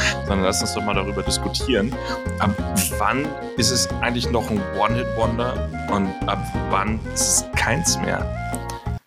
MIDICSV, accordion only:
0, 0, Header, 1, 2, 480
1, 0, Start_track
1, 0, Key_signature, -4, "minor"
1, 0, Tempo, 329852
1, 410, Time_signature, 4, 2, 24, 8
1, 13063, End_track
2, 0, Start_track
2, 0, Title_t, "Accordion"
2, 0, Program_c, 0, 21
2, 0, Note_on_c, 0, 60, 73
2, 0, Note_on_c, 0, 65, 67
2, 0, Note_on_c, 0, 68, 77
2, 265, Note_off_c, 0, 60, 0
2, 268, Note_off_c, 0, 65, 0
2, 270, Note_off_c, 0, 68, 0
2, 877, Note_on_c, 0, 60, 61
2, 890, Note_on_c, 0, 65, 62
2, 896, Note_on_c, 0, 68, 72
2, 1220, Note_off_c, 0, 60, 0
2, 1226, Note_off_c, 0, 65, 0
2, 1229, Note_off_c, 0, 68, 0
2, 1847, Note_on_c, 0, 60, 78
2, 1853, Note_on_c, 0, 65, 76
2, 1857, Note_on_c, 0, 68, 86
2, 2184, Note_off_c, 0, 60, 0
2, 2187, Note_off_c, 0, 65, 0
2, 2189, Note_off_c, 0, 68, 0
2, 2803, Note_on_c, 0, 65, 63
2, 2804, Note_on_c, 0, 61, 63
2, 2814, Note_on_c, 0, 70, 75
2, 3142, Note_off_c, 0, 65, 0
2, 3143, Note_off_c, 0, 61, 0
2, 3148, Note_off_c, 0, 70, 0
2, 3768, Note_on_c, 0, 61, 79
2, 3772, Note_on_c, 0, 65, 71
2, 3777, Note_on_c, 0, 68, 81
2, 4105, Note_off_c, 0, 61, 0
2, 4106, Note_off_c, 0, 65, 0
2, 4109, Note_off_c, 0, 68, 0
2, 4710, Note_on_c, 0, 61, 73
2, 4720, Note_on_c, 0, 65, 69
2, 4721, Note_on_c, 0, 68, 79
2, 5055, Note_off_c, 0, 61, 0
2, 5060, Note_off_c, 0, 65, 0
2, 5060, Note_off_c, 0, 68, 0
2, 5676, Note_on_c, 0, 61, 82
2, 5680, Note_on_c, 0, 65, 79
2, 5680, Note_on_c, 0, 68, 85
2, 6018, Note_off_c, 0, 61, 0
2, 6020, Note_off_c, 0, 65, 0
2, 6020, Note_off_c, 0, 68, 0
2, 6645, Note_on_c, 0, 63, 75
2, 6653, Note_on_c, 0, 67, 67
2, 6656, Note_on_c, 0, 70, 74
2, 6982, Note_off_c, 0, 63, 0
2, 6986, Note_off_c, 0, 67, 0
2, 6988, Note_off_c, 0, 70, 0
2, 7598, Note_on_c, 0, 63, 83
2, 7607, Note_on_c, 0, 67, 72
2, 7613, Note_on_c, 0, 70, 84
2, 7938, Note_off_c, 0, 63, 0
2, 7943, Note_off_c, 0, 67, 0
2, 7946, Note_off_c, 0, 70, 0
2, 8553, Note_on_c, 0, 63, 68
2, 8554, Note_on_c, 0, 67, 61
2, 8562, Note_on_c, 0, 70, 77
2, 8896, Note_off_c, 0, 63, 0
2, 8897, Note_off_c, 0, 67, 0
2, 8901, Note_off_c, 0, 70, 0
2, 9518, Note_on_c, 0, 63, 86
2, 9518, Note_on_c, 0, 67, 79
2, 9523, Note_on_c, 0, 70, 109
2, 9859, Note_off_c, 0, 63, 0
2, 9859, Note_off_c, 0, 67, 0
2, 9861, Note_off_c, 0, 70, 0
2, 10468, Note_on_c, 0, 60, 67
2, 10481, Note_on_c, 0, 65, 57
2, 10485, Note_on_c, 0, 68, 73
2, 10814, Note_off_c, 0, 60, 0
2, 10821, Note_off_c, 0, 65, 0
2, 10823, Note_off_c, 0, 68, 0
2, 11437, Note_on_c, 0, 60, 84
2, 11444, Note_on_c, 0, 65, 70
2, 11448, Note_on_c, 0, 68, 91
2, 11779, Note_off_c, 0, 60, 0
2, 11782, Note_off_c, 0, 65, 0
2, 11784, Note_off_c, 0, 68, 0
2, 12403, Note_on_c, 0, 61, 64
2, 12405, Note_on_c, 0, 65, 63
2, 12418, Note_on_c, 0, 70, 78
2, 12743, Note_off_c, 0, 61, 0
2, 12744, Note_off_c, 0, 65, 0
2, 12750, Note_off_c, 0, 70, 0
2, 13063, End_track
0, 0, End_of_file